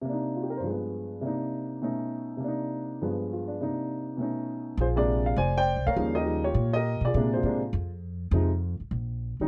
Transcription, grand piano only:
0.01 C3 A#3
0.09 D4 D#4
0.36 F4
0.43 G4
0.50 A#4
0.57 G2 C5
0.63 F3 G#3
0.70 B3
1.21 C3 A#3 D4
1.27 D#4
1.82 B2 A3 C#4 D#4
2.37 C3 A#3
2.44 D4
2.48 D#4
3.01 G2 F3 G#3 B3
3.33 F4
3.48 D4
3.61 C3 A#3 D4 D#4
4.17 B2 A3 C#4
4.22 D#4
4.80 F4 G#4 C5
4.96 C3 G#3 A#3 D4 F4 G#4 D5
5.26 F5
5.38 C5 D5 G#5
5.58 C5 D5 G5
5.87 A#4 C#5 F5
5.96 C#3 F3 G3 D#4
6.15 G4 A#4 D#5
6.25 C#3 F3 G3 D#4
6.44 F4 G4 C#5
6.73 G4 A#4 D#5
7.05 F4 G#4 D5
7.16 C3 G#3 A#3 D4
7.33 F4 G#4 C5
7.45 C3 G#3 A#3 D4
8.33 C3 F3 G#3 D#4
9.41 D#3 G3 C#4 D#4

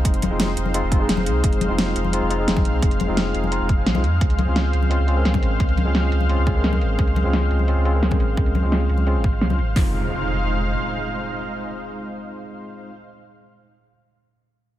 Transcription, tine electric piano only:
Already playing: G#3 C4 D#4 G#4
0.30 G#3 C4 D#4 F4
0.74 G#3 C4 D#4 F4
0.91 G#3 C4 D#4 F4
0.99 G#3 C4 D#4 G#4
1.69 G#3 C4 D#4 F4
2.12 G#3 C4 D#4 F4
2.30 G#3 C4 D#4 F4
2.38 G#3 C4 D#4 G#4
3.07 G#3 C4 D#4 F4
3.51 G#3 C4 D#4 F4
3.95 G#3 C4 D#4 F4
4.46 G#3 C4 C#4 F4
4.90 G#3 C4 C#4 F4
5.07 G#3 C4 C#4 F4
5.15 G#3 C4 C#4 A#4
5.85 G#3 C4 C#4 F4
6.29 G#3 C4 C#4 F4
6.46 G#3 C4 C#4 F4
6.54 G#3 C4 C#4 A#4
7.24 G#3 C4 C#4 F4
7.67 G#3 C4 C#4 F4
7.85 G#3 C4 C#4 F4
7.93 G#3 C4 C#4 A#4
8.62 G#3 C4 C#4 F4
9.06 G#3 C4 C#4 F4
9.50 G#3 C4 C#4 F4
9.74 G#3 C4 D#4 F4

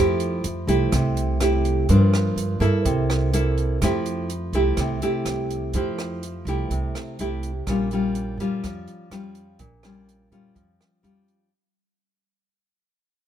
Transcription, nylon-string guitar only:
Already playing: F3 A3 E4 G4
0.68 A3 E4 G4
0.92 C3
1.40 A3 E4 G4
1.89 G2 F3 A#3 D4
2.60 A#3 E4 A4
2.85 C3
3.33 A#3 E4 A4
3.83 F3 A3 E4 G4
4.54 A3 E4 G4
4.80 C3
5.02 A3 E4 G4
5.75 F3 A3 E4 G4
6.48 A3 E4 G4
6.72 C3
7.20 A3 E4 G4
7.68 A#2 G3 C#4 F4
7.93 G3 C#4 F4
8.40 G3 C#4 F4
8.65 F3
9.12 G3 C#4 F4
9.59 A#2
9.84 G3 C#4 F4
10.32 G3 C#4 F4
10.55 F3
11.03 G3 C#4 F4

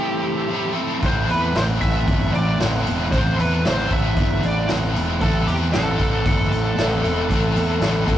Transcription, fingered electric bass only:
1.03 A1
1.28 E2
1.55 A1
1.82 A1
2.08 G1
2.34 A1
2.59 A1
2.87 E1
3.12 A1
3.38 E2
3.65 A1
3.91 A1
4.17 G1
4.44 A1
4.70 A1
4.96 E1
5.22 A1
5.47 E2
5.74 A1
6.00 A1
6.25 G1
6.51 A1
6.77 A1
7.04 E1
7.30 A1
7.55 E2
7.80 A1
8.08 A1

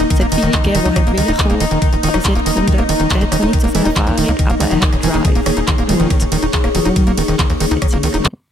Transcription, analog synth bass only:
0.21 D#1
0.32 D#1
0.43 D#1
0.64 D#2
0.75 D#1
0.85 C#2
1.07 D#1
1.18 C#2
1.28 D#1
1.50 D#1
1.60 D#1
1.71 D#1
1.93 D#1
2.03 D#1
2.14 D#1
2.35 D#1
2.46 D#1
2.57 D#1
2.78 D#1
2.89 D#1
3.00 D#1
3.21 D#1
3.32 D#1
3.43 D#1
3.64 D#1
3.75 D#1
3.85 D#1
4.07 D#2
4.18 D#1
4.28 C#2
4.50 D#1
4.60 C#2
4.71 D#1
4.93 D#1
5.03 D#1
5.14 D#1
5.35 D#1
5.46 D#1
5.57 D#1
5.78 D#1
5.89 D#1
6.00 D#1
6.21 D#1
6.32 D#1
6.42 D#1
6.64 D#1
6.75 D#1
6.85 D#1
7.07 D#1
7.17 D#1
7.28 D#1
7.50 D#2
7.60 D#1
7.71 C#2
7.92 D#1
8.03 C#2
8.14 D#1

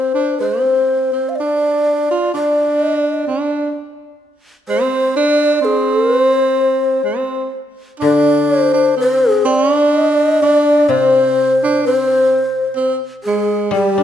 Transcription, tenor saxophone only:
Already playing: C4
0.14 D4
0.41 G#3
0.64 C4
1.12 C4
1.40 D4
2.11 F4
2.34 D4
3.27 D4
4.69 C4
5.16 D4
5.61 C4
7.04 C4
8.00 D4
8.73 D4
8.97 C4
9.45 C4
9.62 C#4
9.73 D4
10.42 D4
10.89 C4
11.64 D4
11.86 C4
12.76 C4
13.27 G#3
13.74 G3

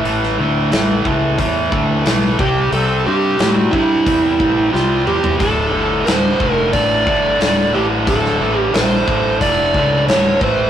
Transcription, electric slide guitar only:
2.40 G4
2.74 A4
3.07 G4
3.55 F#4
3.71 E4
4.74 F4
5.07 G4
5.39 A4
6.05 C5
6.53 A#4
6.73 D5
7.75 G4
8.08 A4
8.60 G4
8.74 C5
9.42 D5
10.09 C#5
10.44 C5

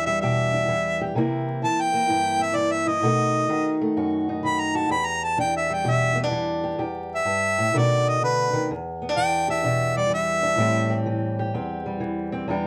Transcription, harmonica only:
0.06 E5
0.21 E5
1.64 A5
1.81 G5
2.42 E5
2.56 D5
2.72 E5
2.88 D#5
4.45 B5
4.60 A#5
4.76 A5
4.91 B5
5.06 A#5
5.24 A5
5.40 G5
5.57 E5
5.74 G5
5.90 E5
7.15 E5
7.78 D5
8.09 D#5
8.24 B4
9.17 G5
9.50 E5
9.97 D5
10.14 E5

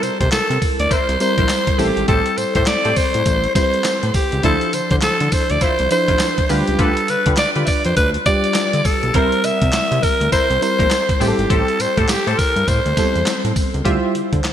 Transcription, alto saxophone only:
0.03 C5
0.20 C5
0.32 A4
0.80 D5
0.92 C5
1.21 C5
1.79 G4
2.09 A4
2.38 C5
2.56 C5
2.67 D5
2.97 C5
3.56 C5
4.15 G4
4.45 A4
4.74 C5
4.91 C5
5.03 A4
5.33 C5
5.51 D5
5.63 C5
5.92 C5
6.51 G4
6.80 A4
7.10 B4
7.38 D5
7.65 D5 E5
7.85 C5
7.97 B4
8.26 D5
8.86 A4
9.16 A#4
9.45 E5
10.03 A#4
10.32 C5
10.63 C5
11.22 G4
11.51 A4
11.81 C5
11.98 A4
12.10 G4
12.28 A4
12.38 A#4
12.68 C5

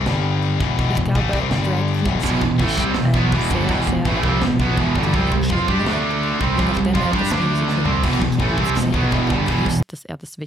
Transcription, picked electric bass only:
0.06 G1
0.60 E1
0.79 E1
0.97 E1
1.15 A1
1.33 C2
1.49 G1
2.06 E1
2.24 E1
2.42 E1
2.60 A1
2.78 C2
2.94 E1
3.14 B1
3.32 E1
3.51 G1
3.69 E1
3.88 E1
4.05 A1
4.24 C2
4.41 E1
4.59 B1
4.77 E1
4.95 G1
5.14 C2
5.32 C2
5.49 F2
5.68 G2
5.85 D2
6.41 C2
6.59 C2
6.77 C2
6.95 F2
7.13 G2
7.32 D2
7.85 C2
8.03 E1
8.22 E1
8.39 A1
8.58 C2
8.75 E1
8.94 B1
9.12 E1
9.31 G1
9.48 E1
9.66 E1

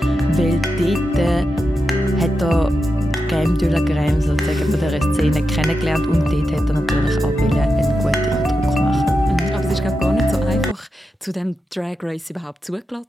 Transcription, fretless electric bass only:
0.02 C2
0.20 C2
0.34 G1
1.14 C2
1.58 C2
1.76 C2
2.52 D2
2.69 D2
2.82 A1
3.63 D2
4.08 D2
4.26 D2
5.01 D2
5.20 D2
5.33 A1
6.13 D2
6.58 A1
6.89 A1
7.38 A1
7.52 C2
7.70 C2
7.82 G1
8.63 C2
9.08 C2
9.26 C2
10.01 C2
10.19 C2
10.33 G1

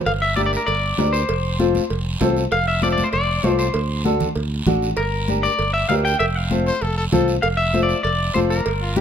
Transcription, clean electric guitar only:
0.06 F5
0.22 E5
0.36 D5
0.46 D5
0.57 A#4
0.66 D5
1.13 C5
2.52 F5
2.68 E5
2.83 D5
2.92 D5
3.04 C5
3.13 D5
3.59 C5
4.97 A#4
5.43 D5
5.74 E5
5.89 F5
6.05 G5
6.19 E5
6.35 F5
7.42 F5
7.57 E5
7.83 D5
8.03 D5
8.34 C5
8.50 A#4

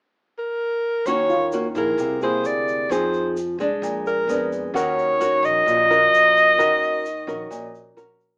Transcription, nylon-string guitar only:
1.07 D#3 A#3 C#4 F#4
1.53 A#3 C#4 F#4
1.76 A#3 E4 G#4
2.00 C3
2.22 A#3 E4 G#4
2.91 F3 C4 D#4 G#4
3.60 G#3 D4
3.83 A#2
4.29 G#3 B3 D4
4.74 D#3 C#4 F#4 A#4
5.20 C#4 F#4 A#4
5.67 A#2
5.90 C#4 F#4 A#4
6.58 D#3 C#4 F#4 A#4
7.27 C#4 F#4 A#4
7.51 A#2
7.96 C#4 F#4 A#4

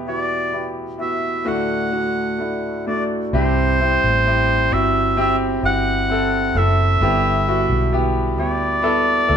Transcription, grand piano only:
Already playing: E2 B2 B3 E4 G4
0.07 B3 E4 F#4
0.53 B3 E4 G4
0.98 B3 E4 F#4
1.45 D2 A2 A3 D4 F#4
1.91 A3 D4 F#4
2.38 A3 D4 E4
2.87 A3 D4 F#4
3.33 G2 C4 E4 G4
3.80 C4 E4 G4
4.27 C4 E4 G4
4.72 C4 E4 F#4
5.17 C4 E4 G4
5.62 C4 E4 G4
6.09 C4 E4 A4
6.55 C4 E4 A4
7.01 G2 D3 B3 E4 G4
7.48 B3 E4 F#4
7.92 B3 E4 G4
8.38 B3 E4 G4
8.82 B3 E4 A4
9.27 B3 E4 A4

